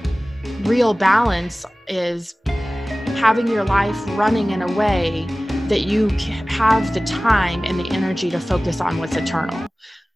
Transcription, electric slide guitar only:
0.00 1.82 C#5 medium
2.49 2.87 F5 medium
2.91 3.08 D#5 medium
3.10 3.28 C#5 medium
3.29 3.48 A#4 medium
3.49 3.68 G#4 medium
3.69 3.88 F4 medium
3.89 4.08 D#4 medium
4.08 4.27 C#4 medium
4.28 4.48 A#3 medium
4.50 6.26 C#4 medium
6.72 7.10 E5 medium
7.13 7.31 G#4 medium
7.33 7.51 E4 medium
7.55 7.85 F4 medium
9.15 9.52 E5 loud
9.55 9.67 G#4 medium

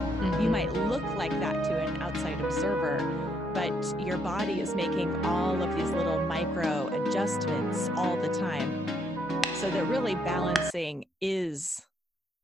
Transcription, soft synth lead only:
0.18 0.71 B4 medium
0.75 0.87 A#4 medium
1.03 1.46 G#4 loud
1.45 1.87 D#5 loud
2.43 3.00 B4 loud
2.99 3.28 A#4 loud
3.27 3.68 G#4 loud
3.69 4.08 G#4 medium
4.67 5.25 A#4 medium
5.23 5.53 G#4 medium
5.51 5.95 G4 loud
5.93 6.35 C#5 loud
6.91 7.49 B4 loud
7.47 7.63 A#4 loud
7.61 7.77 G#4 medium
7.75 8.60 B4 loud
9.16 9.73 B4 medium
9.72 10.01 A#4 medium
10.00 10.43 G#4 loud
10.42 10.71 D#5 loud

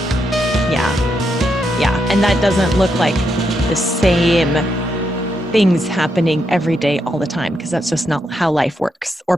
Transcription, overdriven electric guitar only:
0.00 0.10 E3 medium
0.00 0.11 G#3 medium
0.00 0.11 B3 medium
0.00 0.11 D#4 medium
0.11 0.44 B2 medium
0.11 0.44 F#3 medium
0.11 0.44 A#3 medium
0.11 0.43 D#4 medium
0.44 0.76 F#3 soft
0.44 0.77 A#3 soft
0.44 0.77 D#4 medium
0.76 1.09 B2 medium
0.76 1.10 F#3 medium
0.76 1.08 A#3 medium
0.76 1.07 D#4 medium
1.08 1.41 F#3 soft
1.08 1.42 A#3 medium
1.08 1.41 D#4 medium
1.41 1.62 B2 medium
1.41 1.63 F#3 medium
1.41 1.64 A#3 medium
1.41 1.64 D#4 medium
1.63 1.83 B2 medium
1.63 1.84 F#3 medium
1.63 1.86 A#3 medium
1.63 1.84 D#4 medium
1.84 2.17 B2 medium
1.84 2.18 F#3 medium
1.84 2.16 D#4 medium
2.17 2.49 F#3 medium
2.17 2.50 D#4 medium
2.50 2.83 B2 medium
2.50 2.83 F#3 medium
2.50 2.81 D#4 medium
2.83 3.16 F#3 soft
2.83 3.15 D#4 medium
3.16 3.37 B2 medium
3.16 3.37 F#3 medium
3.16 3.38 A#3 medium
3.16 3.39 D#4 medium
3.38 3.57 B2 medium
3.38 3.60 F#3 medium
3.38 3.60 A#3 medium
3.38 3.61 D#4 medium
3.59 4.02 B2 medium
3.59 4.04 F#3 medium
3.59 4.06 A#3 medium
3.64 4.07 D#4 medium
4.03 8.35 B2 medium
4.03 8.36 F#3 loud
4.03 8.38 A#3 medium
4.08 8.40 D#4 medium

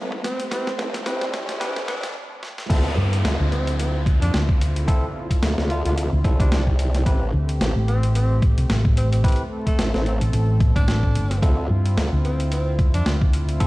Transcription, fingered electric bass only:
2.97 3.23 G2 loud
3.40 4.19 D2 medium
4.22 4.32 F2 medium
4.34 4.86 D2 loud
6.13 6.23 D2 medium
7.34 7.59 D2 loud
7.76 8.55 A1 medium
8.58 8.68 C2 medium
8.69 9.22 A1 loud
10.21 10.32 A1 loud
10.33 10.74 A1 loud
10.76 11.13 A1 medium
11.15 11.41 G1 medium
11.70 11.95 G2 medium
12.13 12.92 D2 loud
12.94 13.04 F2 medium
13.06 13.59 D2 loud

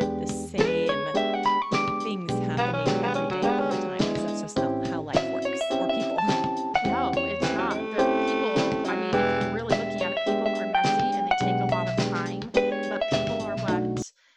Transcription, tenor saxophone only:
2.58 2.72 B3 medium
2.73 2.88 C#4 medium
2.87 3.01 F#3 medium
3.03 3.14 B3 medium
3.15 3.29 C#4 medium
3.31 3.42 F#3 medium
3.44 3.61 B3 medium
3.60 3.73 C#4 medium
3.71 4.02 F#3 medium
4.00 4.55 G#3 medium
7.42 7.57 E3 medium
7.58 7.69 F#3 medium
7.70 8.87 A3 medium
8.85 9.12 F#3 medium
9.13 9.56 E3 loud

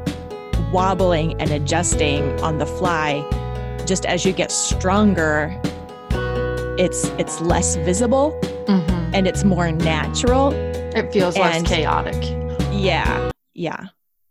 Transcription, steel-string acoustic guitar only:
0.00 0.51 G#3 medium
0.00 0.53 B3 medium
0.06 0.48 B2 medium
0.30 0.51 G#4 medium
0.53 0.95 A2 medium
0.53 1.90 C#4 medium
0.78 1.90 A3 medium
0.99 1.41 E3 medium
1.45 1.88 E2 medium
1.69 3.08 E4 medium
1.92 2.34 E2 medium
1.92 3.32 B3 medium
2.16 3.55 G#3 medium
2.38 2.80 E3 medium
2.85 3.27 B2 medium
3.09 4.49 G#4 medium
3.32 3.74 E2 medium
3.32 4.73 B3 medium
3.55 4.68 G#3 medium
3.79 4.21 E3 medium
4.26 4.67 B2 medium
4.49 4.69 G#4 medium
4.72 5.14 E2 medium
4.72 6.13 B3 medium
4.97 6.09 G#3 medium
5.18 5.60 E3 medium
5.65 6.06 B2 medium
5.89 6.08 G#4 medium
6.12 6.53 B2 medium
6.12 6.57 D#3 medium
6.12 6.35 B3 medium
6.12 7.49 D#4 medium
6.12 7.49 F#4 medium
6.35 7.51 B3 medium
6.58 6.99 D#3 medium
7.04 7.27 C#3 medium
7.27 7.50 D#3 medium
7.50 7.92 E2 medium
7.50 8.88 B3 medium
7.74 8.86 G#3 medium
7.97 8.38 E3 medium
8.43 8.85 B2 medium
8.67 8.87 G#4 medium
8.88 9.30 B2 medium
8.88 10.25 D#4 medium
9.12 10.28 B3 medium
9.34 9.76 D#3 medium
9.80 10.04 C#3 medium
10.03 10.27 D#3 medium
10.27 10.69 E2 medium
10.27 11.68 B3 medium
10.51 11.64 G#3 medium
10.74 11.16 E3 medium
11.21 11.62 B2 medium
11.45 11.65 G#4 medium
11.67 12.09 E2 medium
11.67 13.07 B3 medium
11.92 13.04 G#3 medium
12.60 12.83 G#2 medium
12.84 13.05 A2 medium
13.06 13.31 B2 medium
13.06 13.31 D#3 medium
13.06 13.28 B3 medium
13.06 13.31 D#4 medium
13.06 13.31 F#4 medium

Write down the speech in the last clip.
wobbling and adjusting on the fly just as you get stronger it's it's less visible mm-hmm. and it's more natural. It feels and, less chaotic. Yeah, yeah.